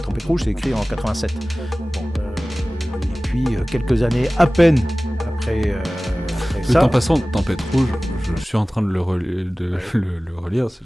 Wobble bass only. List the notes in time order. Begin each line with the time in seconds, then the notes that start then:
Already playing: G1
0.63 G1
1.07 D2
2.37 D2
3.24 G1
4.11 G1
4.55 D2
6.07 A1
6.72 D2
7.59 D2
8.02 A1